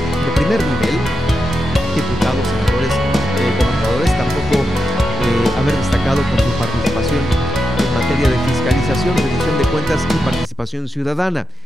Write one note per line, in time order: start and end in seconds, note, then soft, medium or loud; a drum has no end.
0.00 0.21 E1 medium
0.00 1.27 E2 medium
0.00 0.12 E3 medium
0.00 0.34 E3 medium
0.00 0.14 G#3 medium
0.00 0.13 B3 medium
0.00 0.12 E4 medium
0.00 0.13 G#4 medium
0.12 2.43 E3 medium
0.12 0.35 G#3 medium
0.12 1.73 B3 medium
0.12 0.36 B3 medium
0.12 0.38 E4 medium
0.12 0.36 B4 medium
0.12 ride medium
0.34 0.80 E3 medium
0.34 0.81 G#3 medium
0.34 0.82 B3 medium
0.34 0.47 C#4 medium
0.34 0.59 C#5 medium
0.34 kick loud
0.34 ride medium
0.39 0.84 E4 loud
0.59 0.90 E1 medium
0.59 1.75 B2 medium
0.59 0.82 B4 medium
0.59 1.73 B4 medium
0.59 ride medium
0.81 1.28 E3 medium
0.81 1.07 G#3 medium
0.81 1.05 B3 medium
0.81 1.04 E4 medium
0.81 1.06 G#4 medium
0.81 snare loud
0.81 ride medium
0.94 1.04 B1 medium
1.04 1.16 E1 loud
1.04 1.28 G#3 medium
1.04 1.29 B3 medium
1.04 1.17 C#4 medium
1.04 1.31 E4 medium
1.04 1.29 B4 medium
1.04 ride medium
1.16 1.37 E1 medium
1.28 1.73 E2 medium
1.28 1.74 E3 medium
1.28 1.74 G#3 medium
1.28 1.75 B3 loud
1.28 1.77 E4 loud
1.28 1.52 D#5 medium
1.28 kick loud
1.28 ride medium
1.39 1.50 E1 medium
1.51 1.75 E1 medium
1.51 1.72 D#4 medium
1.51 1.75 B4 medium
1.51 ride medium
1.73 1.95 F#1 medium
1.73 3.59 F#2 medium
1.73 2.20 F#3 medium
1.73 2.21 A3 medium
1.73 2.22 C#4 medium
1.73 2.21 C#5 medium
1.73 kick loud
1.73 crash medium
1.78 2.24 F#4 loud
1.97 2.65 E4 medium
1.97 ride medium
2.09 2.20 F#1 medium
2.20 2.31 F#1 medium
2.20 2.66 F#3 medium
2.20 2.47 A3 medium
2.20 2.45 C#4 medium
2.20 2.43 F#4 medium
2.20 2.44 B4 medium
2.20 snare loud
2.20 ride medium
2.32 2.83 F#1 medium
2.43 4.04 F#3 medium
2.43 4.74 A3 medium
2.43 2.67 A3 medium
2.43 2.69 C#4 medium
2.43 2.70 F#4 medium
2.43 2.67 A4 medium
2.43 ride medium
2.66 3.11 F#3 medium
2.66 3.12 A3 medium
2.66 2.79 C#4 medium
2.66 3.13 C#4 medium
2.66 2.90 B4 medium
2.66 kick loud
2.66 ride medium
2.70 3.14 F#4 medium
2.79 3.35 E4 medium
2.89 3.21 C#2 medium
2.89 4.03 C#3 medium
2.89 5.21 F#4 medium
2.89 3.14 C#5 medium
2.89 ride medium
3.12 3.58 F#3 medium
3.12 3.39 A3 medium
3.12 3.37 C#4 medium
3.12 3.35 F#4 medium
3.12 3.37 B4 medium
3.12 snare loud
3.12 ride medium
3.24 3.55 F#2 medium
3.36 3.48 C#4 medium
3.36 3.60 C#4 medium
3.36 3.61 F#4 medium
3.36 3.60 A4 medium
3.36 ride medium
3.40 3.59 A3 medium
3.48 3.83 E4 medium
3.59 3.71 F#1 medium
3.59 4.04 F#2 medium
3.59 4.04 F#3 medium
3.59 4.05 A3 medium
3.59 4.06 C#4 medium
3.59 4.07 F#4 loud
3.59 3.83 E5 medium
3.59 kick loud
3.59 ride loud
3.71 3.92 F#1 medium
3.83 4.08 E4 medium
3.83 4.07 C#5 medium
3.83 ride medium
4.05 4.38 A1 medium
4.05 5.91 F#2 medium
4.05 4.50 F#3 medium
4.05 4.52 A3 medium
4.05 4.53 C#4 medium
4.05 4.52 F#4 medium
4.05 4.54 F#4 loud
4.05 kick loud
4.05 ride medium
4.29 4.99 E4 medium
4.29 ride medium
4.41 4.52 C#2 medium
4.52 4.63 C#2 medium
4.52 4.98 F#3 medium
4.52 4.78 A3 medium
4.52 4.77 C#4 medium
4.52 4.75 F#4 medium
4.52 4.76 A4 medium
4.52 snare loud
4.52 ride loud
4.64 4.85 F#1 medium
4.75 6.35 F#3 medium
4.75 6.38 A3 medium
4.75 4.99 A3 medium
4.75 5.00 C#4 medium
4.75 5.01 F#4 medium
4.75 4.97 B4 medium
4.75 ride medium
4.98 5.44 F#3 medium
4.98 5.45 A3 medium
4.98 5.11 C#4 medium
4.98 5.46 C#4 medium
4.98 5.21 C#5 medium
4.98 kick loud
4.98 ride medium
5.02 5.47 F#4 medium
5.11 5.69 E4 medium
5.21 5.53 F#1 medium
5.21 6.35 C#3 medium
5.21 6.38 F#4 medium
5.21 5.45 B4 medium
5.21 snare soft
5.21 ride medium
5.45 5.90 F#3 medium
5.45 5.71 A3 medium
5.45 5.70 C#4 medium
5.45 5.67 F#4 medium
5.45 5.68 A4 medium
5.45 snare loud
5.45 ride loud
5.57 5.67 C#2 medium
5.68 5.79 F#1 loud
5.68 5.93 C#4 medium
5.68 6.16 E4 medium
5.68 5.94 F#4 medium
5.68 5.92 C#5 medium
5.68 snare soft
5.68 ride medium
5.72 5.92 A3 medium
5.81 6.01 F#1 medium
5.91 6.36 F#2 medium
5.91 6.37 F#3 medium
5.91 6.38 A3 medium
5.91 6.38 C#4 loud
5.91 6.39 F#4 loud
5.91 6.15 E5 medium
5.91 kick loud
5.91 ride loud
6.04 6.14 F#1 medium
6.15 6.39 F#1 loud
6.15 6.27 C#4 medium
6.15 6.37 C#5 medium
6.15 ride medium
6.27 6.39 E4 medium
6.38 6.59 E1 loud
6.38 8.24 E2 medium
6.38 6.84 E3 medium
6.38 6.86 G#3 loud
6.38 6.87 B3 medium
6.38 6.88 E4 loud
6.38 6.85 C#5 medium
6.38 kick loud
6.38 crash medium
6.62 8.01 D#4 medium
6.62 ride medium
6.74 6.84 E1 medium
6.84 6.95 E1 medium
6.84 7.30 E3 medium
6.84 7.11 G#3 medium
6.84 7.09 B3 medium
6.84 7.08 E4 medium
6.84 7.08 B4 medium
6.84 snare loud
6.84 ride loud
6.97 7.48 E1 medium
7.08 9.38 E3 medium
7.08 7.32 G#3 medium
7.08 9.40 B3 medium
7.08 7.33 B3 medium
7.08 7.34 E4 medium
7.08 7.32 A4 medium
7.08 ride medium
7.31 7.77 E3 medium
7.31 7.78 G#3 medium
7.31 7.79 B3 medium
7.31 7.80 E4 loud
7.31 7.54 B4 medium
7.31 kick loud
7.31 ride medium
7.54 7.85 B1 medium
7.54 8.71 B2 medium
7.54 9.86 B4 medium
7.54 7.77 C#5 medium
7.54 ride medium
7.77 8.24 E3 medium
7.77 8.04 G#3 medium
7.77 8.03 B3 medium
7.77 8.01 E4 medium
7.77 8.01 B4 medium
7.77 snare loud
7.77 ride loud
7.90 8.20 E2 medium
8.01 8.26 B3 medium
8.01 8.13 C#4 medium
8.01 8.27 E4 medium
8.01 8.24 G#4 medium
8.01 ride medium
8.05 8.25 G#3 medium
8.24 8.34 E1 loud
8.24 8.70 E2 medium
8.24 8.69 E3 medium
8.24 8.70 G#3 loud
8.24 8.71 B3 loud
8.24 8.72 E4 loud
8.24 8.47 D#5 medium
8.24 kick loud
8.24 ride loud
8.35 8.56 E1 medium
8.47 8.73 D#4 medium
8.47 8.71 B4 medium
8.47 ride medium
8.69 9.01 G#1 medium
8.69 10.45 E2 medium
8.69 9.15 E3 loud
8.69 9.17 G#3 medium
8.69 9.17 B3 loud
8.69 9.19 E4 loud
8.69 9.16 F#4 medium
8.69 kick loud
8.69 ride loud
8.95 ride medium
9.06 9.16 B1 medium
9.16 9.27 B1 medium
9.16 9.61 E3 medium
9.16 9.42 G#3 medium
9.16 9.40 B3 medium
9.16 9.38 E4 medium
9.16 9.40 G#4 medium
9.16 snare loud
9.16 ride loud
9.28 9.49 E1 medium
9.39 10.45 E3 medium
9.39 9.63 G#3 medium
9.39 10.45 B3 medium
9.39 9.63 B3 medium
9.39 9.65 E4 medium
9.39 9.63 B4 medium
9.39 snare soft
9.39 ride medium
9.62 10.08 E3 medium
9.62 10.10 G#3 loud
9.62 10.11 B3 medium
9.62 10.11 E4 medium
9.62 9.86 C#5 medium
9.62 kick loud
9.62 ride medium
9.86 10.17 E1 medium
9.86 10.45 B2 medium
9.86 10.09 B4 medium
9.86 10.45 B4 medium
9.86 ride medium
10.09 10.45 E3 medium
10.09 10.35 G#3 medium
10.09 10.33 B3 medium
10.09 10.31 E4 medium
10.09 10.33 G#4 medium
10.09 snare loud
10.09 ride medium
10.20 10.31 B1 medium
10.31 10.42 E1 loud
10.31 10.45 B3 medium
10.31 10.45 E4 medium
10.31 10.45 B4 medium
10.31 snare soft
10.31 ride medium
10.36 10.45 G#3 medium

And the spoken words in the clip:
de primer nivel, diputados, senadores, eh, gobernadores, tampoco haber destacado por su participación en materia de fiscalización, rendición de cuentas y participación ciudadana.